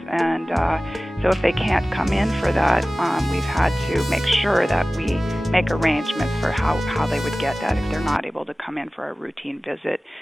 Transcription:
Already playing: E1 E3 G#3 B3 C#4 E4 B4
0.19 B3 G#4, cross-stick, closed hi-hat
0.54 G#1 G#2 G#3 C#4 D#4, kick, closed hi-hat
0.59 C#5
0.95 D#4, muted fingered electric bass stroke, cross-stick, closed hi-hat
1.17 G#1
1.32 C#4 F#4, snare, closed hi-hat
1.54 A1, high tom
1.68 B1 D#4, closed hi-hat, mid tom
1.92 floor tom
2.04 C#2 C#3 G#3 C#4 E4 G#4 C#5 E5 B5, kick, closed hi-hat, crash, shaker
2.09 E4 B4
2.29 E4, shaker
2.44 C#2 B3, closed hi-hat, shaker
2.67 E4, shaker
2.82 G#4, cross-stick, closed hi-hat, shaker
3.05 E4, shaker
3.19 C#2 G#4, closed hi-hat, shaker
3.42 E4, shaker
3.57 B1 C#3 B4, kick, closed hi-hat, shaker
3.80 E4, shaker
3.95 C#2 B3 B4, cross-stick, closed hi-hat, shaker
4.18 E4, shaker
4.32 G#4, cross-stick, closed hi-hat, shaker
4.55 E4, shaker
4.69 G#1 G#3 C#4 E4 G#4 B4, closed hi-hat, shaker
4.92 E4, shaker
5.05 A1 A3 C#4 G#4 G#5, kick, closed hi-hat, shaker
5.09 E4 B4
5.30 G#4, shaker
5.45 A1 E4, closed hi-hat, shaker
5.68 G#4, shaker
5.82 G#4 C#5, cross-stick, closed hi-hat, shaker
6.05 G#4, shaker
6.19 A1 C#5, closed hi-hat, shaker
6.43 G#4, shaker
6.57 G#1 A3 B4, kick, closed hi-hat, shaker
6.80 G#4, shaker
6.95 A1 E4 B4, cross-stick, closed hi-hat, shaker
7.17 G#4, shaker
7.33 C#5, cross-stick, closed hi-hat, shaker
7.56 G#4, shaker
7.69 G#1 G#2 G#3 D#4 F#4 G#4 D#5 F#5, kick, closed hi-hat, shaker
7.73 B4
7.93 B3, shaker
8.08 G#2, closed hi-hat, shaker

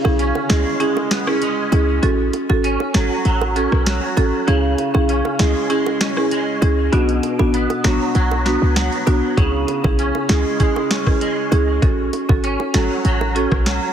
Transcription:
Already playing: C#3
0.04 B1 C#4 E4 G#4, high bongo
0.19 C#4, closed hi-hat
0.35 high bongo
0.49 C#2 G#3 C#4 E4 G#4, finger snap, snare, closed hi-hat, high bongo
0.80 G#3 C#4 E4 G#4, closed hi-hat
0.97 high bongo
1.11 B3, finger snap, snare, closed hi-hat
1.27 C#4 E4 G#4, cross-stick
1.42 G#3, closed hi-hat
1.72 C#2 C#4 E4 G#4, closed hi-hat, high bongo, low bongo
2.02 A1 C#4 F#4 A4, closed hi-hat
2.33 closed hi-hat, high bongo
2.49 G#1 C#4 F#4 A4, high bongo
2.64 C#4, closed hi-hat
2.80 high bongo
2.94 G#1 F#3 C#4 F#4 A4, finger snap, snare, closed hi-hat, high bongo
3.25 A1 F#3, closed hi-hat
3.41 high bongo
3.56 C#4 F#4 A4, closed hi-hat
3.72 B1, cross-stick
3.86 F#3, finger snap, snare, closed hi-hat
4.17 A1 C#4 F#4 A4, closed hi-hat, high bongo, low bongo
4.47 C#2 C#3 C#4 E4 G#4, closed hi-hat
4.78 closed hi-hat, high bongo
4.94 B1 C#4 E4 G#4, high bongo
5.09 C#4, closed hi-hat
5.25 high bongo
5.39 C#2 G#3 C#4 E4 G#4, finger snap, snare, closed hi-hat, high bongo
5.70 G#3 C#4 E4 G#4, closed hi-hat
5.86 high bongo
6.01 C#4, finger snap, snare, closed hi-hat
6.17 C#4 E4 G#4, cross-stick
6.31 G#3, closed hi-hat
6.62 C#2 C#4 E4 G#4, closed hi-hat, high bongo, low bongo
6.92 B1 B2 B3 D4 F#4, closed hi-hat
7.09 closed hi-hat
7.23 closed hi-hat, high bongo
7.39 A1 B3 D4 F#4, high bongo
7.54 B3, closed hi-hat
7.70 closed hi-hat, high bongo
7.84 A1 F#3 B3 D4 F#4, finger snap, snare, closed hi-hat, high bongo, low bongo
8.15 B1 F#3, closed hi-hat
8.31 high bongo
8.45 B3 D4 F#4, snare, closed hi-hat
8.62 C#2
8.76 F#3, finger snap, snare, closed hi-hat
8.92 closed hi-hat
9.07 B1 B3 D4 F#4, closed hi-hat, high bongo, low bongo
9.37 C#2 C#3 C#4 E4 G#4, kick, closed hi-hat
9.68 closed hi-hat, high bongo
9.84 B1 C#4 E4 G#4, kick, high bongo
9.99 C#4, closed hi-hat
10.15 high bongo
10.29 C#2 G#3 C#4 E4 G#4, finger snap, snare, closed hi-hat, high bongo
10.60 G#3 C#4 E4 G#4, kick, closed hi-hat
10.76 high bongo
10.91 C#4, finger snap, snare, closed hi-hat
11.07 C#4 E4 G#4, kick, cross-stick
11.21 G#3, closed hi-hat
11.52 C#2 C#4 E4 G#4, closed hi-hat, high bongo, low bongo
11.82 A1 C#4 F#4 A4, kick, closed hi-hat
12.13 closed hi-hat, high bongo
12.29 G#1 C#4 F#4 A4, kick, high bongo
12.44 C#4, closed hi-hat
12.60 high bongo
12.74 G#1 F#3 C#4 F#4 A4, finger snap, snare, closed hi-hat, high bongo
13.05 A1 F#3, closed hi-hat
13.21 high bongo
13.35 C#4 F#4 A4, closed hi-hat
13.52 B1, kick, cross-stick
13.66 F#3, finger snap, snare, closed hi-hat

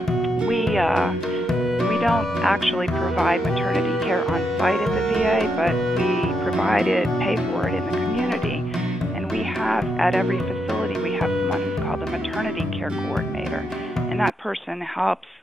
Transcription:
0.07 B2 F#4, darbuka dum
0.25 darbuka tek
0.39 F#3 B3 D4 F#4 A#4
0.66 F#2 B4, darbuka dum
0.82 darbuka tek
0.96 F#3 B3 D4 F#4, darbuka tek
1.20 F#3 B3 D4 F#4 A#4, darbuka tek
1.36 darbuka tek
1.48 B2 B4, darbuka dum
1.66 darbuka tek
1.79 F#3 B3 D4 F#4 B4 D5, darbuka tek
1.95 darbuka tek
2.05 F#2 B4 D5, darbuka dum
2.34 F#3 B3 D4 F#4, darbuka tek
2.51 darbuka tek
2.60 F#3 B3 D4 F#4, darbuka tek
2.87 E2, darbuka dum
2.91 E4 G4
3.03 darbuka tek
3.11 G4 B4
3.18 G3 B3 E4 G4, darbuka tek
3.22 F#4 A#4
3.45 B2 G4, darbuka dum
3.50 B4
3.60 darbuka tek
3.74 G3 B3 E4 G4, darbuka tek
4.00 G3 B3 E4 F#4 G4, darbuka tek
4.04 A#4
4.16 darbuka tek
4.27 F#2 F#4 B4, darbuka dum
4.57 F#3 A#3 C#4 F#4 C#5, darbuka tek
4.62 A#4
4.85 C#2 F#4 A#4, darbuka dum
5.02 darbuka tek
5.14 F#3 A#3 C#4 F#4, darbuka tek
5.40 F#3 A#3 C#4 D4 F#4, darbuka tek
5.54 darbuka tek
5.66 B2 F#4 B4, darbuka dum
5.82 darbuka tek
5.97 F#3 B3 D4 E4 F#4 G4, darbuka tek
6.23 F#2 D4 F#4, darbuka dum
6.39 darbuka tek
6.53 F#3 B3 D4 E4 F#4, darbuka tek
6.78 F#3 B3 D4 F#4, darbuka tek
7.03 B2 D4 F#4, darbuka dum
7.22 darbuka tek
7.36 F#3 B3 C#4 D4 E4 F#4, darbuka tek
7.52 darbuka tek
7.62 F#2 D4 F#4, darbuka dum
7.79 darbuka tek
7.90 F#3 B3 D4 F#4, darbuka tek
8.06 darbuka dum
8.17 F#3 B3 D4 F#4 G4 B4, darbuka tek
8.32 darbuka tek
8.43 B2, darbuka dum
8.59 darbuka tek
8.74 F#3 B3 D4 F#4, darbuka tek
8.88 darbuka tek
9.00 F#2 D4, darbuka dum
9.30 F#3 B3 D4 E4 F#4, darbuka tek
9.42 F#4
9.54 F#3 B3 D4 F#4 G4, darbuka tek
9.82 B2 F#4, darbuka dum
9.99 darbuka tek
10.13 F#3 B3 D4 F#4 A#4, darbuka tek
10.28 C#5, darbuka tek
10.39 F#2 B4, darbuka dum
10.68 F#3 B3 D4 F#4 C#5, darbuka tek
10.80 B4
10.94 F#3 B3 D4 F#4 A#4, darbuka tek
11.21 G2 B4, darbuka dum
11.38 darbuka tek
11.51 G3 B3 D4 G4 B4, darbuka tek
11.65 darbuka tek
11.77 D2 G4, darbuka dum
12.07 G3 B3 D4 F#4 G4, darbuka tek
12.21 E4
12.33 G3 B3 D4 G4, darbuka tek
12.59 G2, darbuka dum
12.76 darbuka tek
12.90 G3 B3 D4 G4
13.15 D2, darbuka dum
13.34 F#4
13.45 G3 B3 D4 G4, darbuka tek
13.59 F#4, darbuka tek
13.70 G3 B3 D4 G4, darbuka tek
13.87 F#4
13.96 B2, darbuka dum
14.13 darbuka tek
14.26 F#3 B3 D4

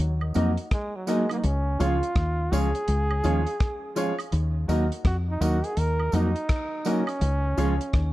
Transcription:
Already playing: F#3
0.00 D#2
0.21 A#4 D#5, high woodblock
0.34 F2 F#3 A#3 D#4 F#4 A#4 D#5, closed hi-hat, tambourine
0.57 closed hi-hat
0.71 G#3, kick, cross-stick, closed hi-hat
0.96 F#3
1.07 F#3 G#3 A#3 D#4 F#4 A#4 D#5, closed hi-hat, tambourine
1.29 F#3 A#3 D#4 F#4, closed hi-hat, high woodblock
1.39 D#4
1.44 C#2 C#4, closed hi-hat
1.79 C#2 F3 G#3 C#4 F4 G#4 C#5, closed hi-hat, tambourine
2.03 closed hi-hat
2.16 D#2, kick, cross-stick, closed hi-hat
2.51 C#2 F3 G#3 C#4 F4 G#4 C#5, closed hi-hat, tambourine
2.75 G#4 C#5, closed hi-hat
2.88 C#2, closed hi-hat
3.11 G#4 C#5, high woodblock
3.23 D#2 F3 G#3 C#4 F4 G#4 C#5, closed hi-hat, tambourine
3.47 closed hi-hat
3.60 kick, cross-stick, closed hi-hat
3.96 F3 G#3 C#4 F4 G#4 C#5, closed hi-hat, tambourine
4.19 closed hi-hat, high woodblock
4.32 D#2, closed hi-hat
4.68 D#2 F#3 A#3 D#4 F#4 A#4 D#5, closed hi-hat, tambourine
4.92 closed hi-hat
5.05 F2 F#4, kick, cross-stick, closed hi-hat
5.30 D#4
5.41 D#2 F#3 A#3 D#4 F#4 A#4 D#5, closed hi-hat, tambourine
5.64 G#4 A#4 D#5, closed hi-hat
5.77 D#2 A#4, closed hi-hat
6.00 A#4 D#5, high woodblock
6.12 F2 F#3 A#3 D#4 F#4 A#4 D#5, closed hi-hat, tambourine
6.36 closed hi-hat
6.49 kick, cross-stick, closed hi-hat
6.85 F#3 A#3 C#4 D#4 F#4 A#4 D#5, closed hi-hat, tambourine
7.07 closed hi-hat, high woodblock
7.21 C#2, closed hi-hat
7.57 C#2 F3 G#3 C#4 F4 G#4 C#5, closed hi-hat, tambourine
7.81 closed hi-hat
7.93 D#2, kick, cross-stick, closed hi-hat

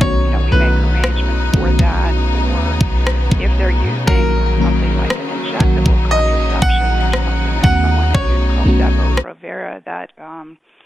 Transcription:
0.00 B1 C#3 D#3 A3 B3 C#4 D#4 F#4 C#5, kick
0.51 B1 D#3 A3 B3 C#4 E4 B4
0.61 F#4
1.04 cross-stick
1.53 B1 D#3 A3 B3 C#4 F#4, kick
1.79 kick
2.05 B3
2.55 D#2
2.81 B1, kick
3.07 cross-stick
3.31 B1, kick
3.82 B2
4.07 A#1 D#3 F#3 A#3 C#4 D#4 A#4, kick
4.11 F#4
4.58 D#3 F#3 A#3 C#4 A#4
5.10 cross-stick
5.59 A#1 D#3 F#3 A#3 C#4 F#4, kick
5.86 A#1, kick
6.11 D#5
6.37 A1
6.62 A#1 F#5, kick
7.13 cross-stick
7.63 D#2 D#3 A3 B3 C#4 F#4 F#5, kick
8.14 B1 C#5, kick
8.64 B1 D#3 A3 B3 C#4 F#4
9.17 cross-stick

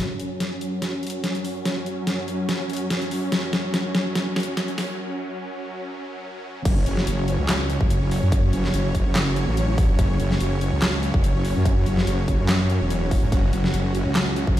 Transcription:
0.00 F#2 F#3 C#4
0.20 closed hi-hat
0.40 snare, closed hi-hat
0.61 closed hi-hat
0.82 snare, closed hi-hat
1.03 closed hi-hat
1.07 closed hi-hat
1.10 closed hi-hat
1.24 snare, closed hi-hat
1.35 closed hi-hat
1.45 open hi-hat
1.65 snare, closed hi-hat
1.86 closed hi-hat
2.07 snare, closed hi-hat
2.28 closed hi-hat
2.49 snare, closed hi-hat
2.70 closed hi-hat
2.73 closed hi-hat
2.77 closed hi-hat
2.90 snare, closed hi-hat
3.01 closed hi-hat
3.11 open hi-hat
3.32 snare, closed hi-hat
3.53 snare, closed hi-hat
3.74 snare, closed hi-hat
3.95 snare, closed hi-hat
4.15 snare, closed hi-hat
4.36 snare, closed hi-hat
4.40 closed hi-hat
4.43 closed hi-hat
4.57 snare, closed hi-hat
4.68 closed hi-hat
4.78 snare, open hi-hat
6.65 F#1 F#3 C#4 C#5, kick, closed hi-hat, crash
6.86 F#1, closed hi-hat
6.97 snare
7.07 F#1, closed hi-hat
7.28 closed hi-hat
7.39 C#2
7.49 snare, clap, closed hi-hat
7.70 closed hi-hat
7.81 F#1, kick
7.90 closed hi-hat
8.11 open hi-hat
8.22 F#2
8.32 kick, closed hi-hat
8.53 F#1, closed hi-hat
8.64 snare
8.74 F#1, closed hi-hat
8.95 kick, closed hi-hat
9.06 F#1
9.15 snare, clap, closed hi-hat
9.36 closed hi-hat
9.47 A1
9.57 closed hi-hat
9.78 kick, open hi-hat
9.89 F#1
9.99 F#1, kick, closed hi-hat
10.20 F#1, closed hi-hat
10.31 snare
10.40 F#1, closed hi-hat
10.61 closed hi-hat
10.72 C#2
10.82 snare, clap, closed hi-hat
11.03 closed hi-hat
11.14 F#1, kick
11.24 closed hi-hat
11.45 open hi-hat
11.56 F#2
11.65 kick, closed hi-hat
11.86 F#1, closed hi-hat
11.97 snare
12.07 F#1, closed hi-hat
12.28 kick, closed hi-hat
12.39 F#2
12.49 snare, clap, closed hi-hat
12.70 closed hi-hat
12.81 E1
12.90 closed hi-hat
13.11 kick, open hi-hat
13.22 G#1
13.32 F#1 F#4, kick, closed hi-hat
13.53 F#1, closed hi-hat
13.64 snare
13.74 F#1, closed hi-hat
13.95 closed hi-hat
14.06 C#2
14.15 snare, clap, closed hi-hat
14.36 closed hi-hat
14.47 F#1, kick

